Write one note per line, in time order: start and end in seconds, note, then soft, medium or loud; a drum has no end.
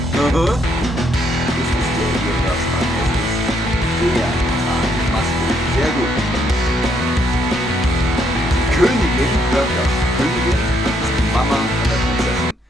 0.00 0.11 E1 medium
0.00 0.11 E2 medium
0.00 0.11 B2 medium
0.13 0.28 E1 medium
0.13 0.29 E2 medium
0.13 0.29 B2 medium
0.13 0.29 E3 medium
0.13 snare loud
0.13 open hi-hat medium
0.30 0.44 C#2 medium
0.30 0.45 E2 medium
0.30 0.45 B2 medium
0.30 kick medium
0.47 0.61 E1 loud
0.47 0.62 E2 medium
0.47 0.62 B2 medium
0.47 kick loud
0.47 open hi-hat medium
0.63 0.78 E1 medium
0.63 0.79 E2 medium
0.63 0.79 B2 medium
0.63 0.79 E3 medium
0.63 kick medium
0.80 0.95 B1 medium
0.80 0.95 E2 medium
0.80 0.95 B2 medium
0.80 snare medium
0.97 1.12 E1 medium
0.97 1.12 E2 medium
0.97 1.12 B2 medium
0.97 snare medium
1.14 1.28 E1 medium
1.14 1.46 E2 medium
1.14 1.46 B2 medium
1.14 1.48 E3 medium
1.14 kick loud
1.14 crash loud
1.31 1.44 E1 medium
1.47 1.61 E1 medium
1.47 1.64 E2 medium
1.47 1.63 B2 medium
1.47 1.64 E3 loud
1.47 snare loud
1.47 open hi-hat medium
1.65 1.78 E1 medium
1.65 1.80 E2 medium
1.65 1.81 B2 medium
1.65 1.82 E3 medium
1.73 kick medium
1.81 1.95 B1 medium
1.81 2.13 E2 medium
1.81 2.13 B2 loud
1.81 2.15 E3 medium
1.81 kick loud
1.81 open hi-hat medium
1.99 2.12 E1 loud
2.14 2.29 G#1 loud
2.14 2.31 E2 medium
2.14 2.30 B2 medium
2.14 2.31 E3 loud
2.14 snare loud
2.14 open hi-hat medium
2.31 2.45 B1 medium
2.31 2.47 E2 medium
2.31 2.48 B2 medium
2.31 2.49 E3 medium
2.39 kick medium
2.47 2.61 E1 medium
2.47 2.81 E2 medium
2.47 2.81 B2 loud
2.47 2.82 E3 loud
2.47 kick loud
2.47 open hi-hat medium
2.66 2.79 E1 medium
2.81 2.96 E1 medium
2.81 2.98 E2 medium
2.81 2.97 B2 medium
2.81 2.98 E3 medium
2.81 snare loud
2.81 open hi-hat medium
2.99 3.13 B1 medium
2.99 3.14 E2 medium
2.99 3.14 B2 medium
2.99 3.15 E3 medium
3.06 kick medium
3.14 3.42 A1 loud
3.14 3.48 A2 medium
3.14 3.49 E3 loud
3.14 3.48 A3 loud
3.14 kick loud
3.14 open hi-hat medium
3.48 3.63 A1 medium
3.48 3.64 A2 loud
3.48 3.65 E3 loud
3.48 3.64 A3 loud
3.48 snare loud
3.48 open hi-hat medium
3.65 3.79 A1 medium
3.65 3.81 A2 medium
3.65 3.83 E3 medium
3.65 3.81 A3 medium
3.73 kick medium
3.82 3.96 E1 medium
3.82 4.14 E2 medium
3.82 4.15 B2 medium
3.82 4.16 E3 loud
3.82 kick medium
3.82 open hi-hat medium
3.99 4.13 E1 medium
4.15 4.29 E1 medium
4.15 4.32 E2 medium
4.15 4.31 B2 medium
4.15 4.31 E3 medium
4.15 snare loud
4.15 open hi-hat medium
4.32 4.46 E1 loud
4.32 4.48 E2 medium
4.32 4.49 B2 medium
4.32 4.49 E3 medium
4.40 kick medium
4.49 4.63 B1 loud
4.49 4.81 E2 medium
4.49 4.82 B2 medium
4.49 4.81 E3 loud
4.49 kick loud
4.49 open hi-hat medium
4.68 4.80 E1 medium
4.82 4.97 G#1 loud
4.82 4.98 E2 medium
4.82 4.98 B2 medium
4.82 4.97 E3 medium
4.82 snare loud
4.82 open hi-hat medium
4.99 5.13 B1 medium
4.99 5.14 E2 medium
4.99 5.15 B2 medium
4.99 5.15 E3 medium
5.08 kick medium
5.15 5.30 E1 loud
5.15 5.48 E2 medium
5.15 5.49 B2 loud
5.15 5.49 E3 loud
5.15 kick medium
5.15 open hi-hat medium
5.34 5.47 E1 loud
5.49 5.63 E1 medium
5.49 5.66 E2 medium
5.49 5.65 B2 medium
5.49 5.64 E3 medium
5.49 snare loud
5.49 open hi-hat medium
5.65 5.83 E1 loud
5.65 5.83 E2 medium
5.65 5.81 B2 loud
5.65 5.82 E3 loud
5.75 kick medium
5.82 6.10 B1 loud
5.82 6.15 B2 loud
5.82 6.15 F#3 loud
5.82 6.15 B3 loud
5.82 kick loud
5.82 snare medium
6.16 6.30 G#1 medium
6.16 6.32 G#2 loud
6.16 6.31 D#3 loud
6.16 6.31 G#3 loud
6.16 snare medium
6.32 6.50 C#2 medium
6.32 6.49 G#2 medium
6.32 6.49 D#3 medium
6.32 6.49 G#3 loud
6.32 snare medium
6.49 6.62 B1 medium
6.49 6.82 B2 loud
6.49 6.83 F#3 medium
6.49 6.84 B3 medium
6.49 kick loud
6.49 crash loud
6.66 6.79 B1 medium
6.66 kick medium
6.83 6.96 B1 loud
6.83 7.00 B2 medium
6.83 7.00 F#3 medium
6.83 7.00 B3 medium
6.83 snare loud
6.83 open hi-hat medium
7.00 7.12 E2 loud
7.00 7.16 B2 medium
7.00 7.17 F#3 medium
7.00 7.18 B3 loud
7.17 7.29 B1 loud
7.17 7.49 B2 medium
7.17 7.50 F#3 medium
7.17 7.51 B3 loud
7.17 kick loud
7.17 open hi-hat medium
7.34 7.46 B1 medium
7.34 kick medium
7.51 7.68 B2 medium
7.51 7.64 B2 medium
7.51 7.67 F#3 loud
7.51 7.67 B3 medium
7.51 snare loud
7.51 open hi-hat medium
7.68 7.80 F#2 medium
7.68 7.84 B2 medium
7.68 7.84 F#3 medium
7.68 9.03 B3 medium
7.83 7.96 E1 loud
7.83 8.16 E2 loud
7.83 8.17 B2 loud
7.83 8.17 E3 medium
7.83 kick loud
7.83 open hi-hat medium
8.00 8.13 E1 medium
8.00 kick medium
8.17 8.30 E1 loud
8.17 8.35 E2 medium
8.17 8.34 B2 medium
8.17 8.34 E3 medium
8.17 snare loud
8.17 open hi-hat medium
8.35 8.47 A1 medium
8.35 8.50 E2 medium
8.35 8.50 B2 medium
8.35 8.51 E3 loud
8.51 8.63 E1 medium
8.51 8.85 E2 loud
8.51 8.85 B2 medium
8.51 8.86 E3 medium
8.51 kick loud
8.51 open hi-hat medium
8.68 8.80 E1 loud
8.68 kick medium
8.84 9.02 A#1 loud
8.84 9.01 E2 medium
8.84 9.01 B2 medium
8.84 9.02 E3 medium
8.84 snare loud
8.84 open hi-hat medium
9.01 9.14 B1 medium
9.01 9.18 B2 medium
9.01 9.18 F#3 loud
9.01 9.17 B3 medium
9.01 kick loud
9.18 9.31 B1 loud
9.18 9.52 B2 medium
9.18 9.51 F#3 medium
9.18 9.50 B3 loud
9.18 open hi-hat medium
9.35 9.47 B1 medium
9.35 kick medium
9.52 9.64 B1 medium
9.52 9.68 B2 medium
9.52 9.68 F#3 medium
9.52 9.68 B3 loud
9.52 snare loud
9.52 open hi-hat medium
9.69 9.81 E2 medium
9.69 9.84 B2 medium
9.69 9.84 F#3 medium
9.69 9.83 B3 medium
9.84 9.98 B1 loud
9.84 10.19 B2 medium
9.84 10.18 F#3 loud
9.84 10.17 B3 loud
9.84 kick loud
9.84 open hi-hat medium
10.02 10.14 B1 medium
10.02 kick loud
10.18 10.31 B2 medium
10.18 10.35 B2 medium
10.18 10.35 F#3 medium
10.18 10.36 B3 loud
10.18 snare loud
10.18 open hi-hat medium
10.36 10.48 B1 medium
10.36 10.51 B2 medium
10.36 10.52 F#3 medium
10.36 10.52 B3 medium
10.51 10.64 A1 medium
10.51 10.83 A2 medium
10.51 10.85 E3 medium
10.51 10.85 A3 loud
10.51 kick loud
10.51 open hi-hat medium
10.68 10.81 A1 loud
10.68 kick medium
10.85 10.98 A1 medium
10.85 11.01 A2 medium
10.85 11.02 E3 medium
10.85 11.01 A3 loud
10.85 snare loud
10.85 open hi-hat medium
11.02 11.15 C#2 loud
11.02 11.17 A2 medium
11.02 11.17 E3 medium
11.02 11.18 A3 loud
11.18 11.31 A1 medium
11.18 11.50 A2 loud
11.18 11.50 E3 medium
11.18 11.51 A3 loud
11.18 kick loud
11.18 open hi-hat medium
11.35 11.48 A1 medium
11.35 kick medium
11.51 11.68 A2 medium
11.51 11.65 A2 loud
11.51 11.67 E3 loud
11.51 11.67 A3 medium
11.51 snare loud
11.51 open hi-hat medium
11.68 11.82 A1 medium
11.68 11.84 A2 medium
11.68 11.85 E3 medium
11.68 11.85 A3 medium
11.84 11.98 B1 loud
11.84 12.18 B2 loud
11.84 12.19 F#3 loud
11.84 12.20 B3 medium
11.84 kick loud
11.84 crash loud
12.02 12.15 B1 loud
12.02 kick medium
12.18 12.33 B1 medium
12.18 12.36 B2 medium
12.18 12.36 F#3 medium
12.18 12.36 B3 loud
12.18 snare loud
12.18 open hi-hat medium
12.36 12.49 E2 loud
12.36 12.51 B2 medium
12.36 12.51 F#3 loud
12.36 12.51 B3 medium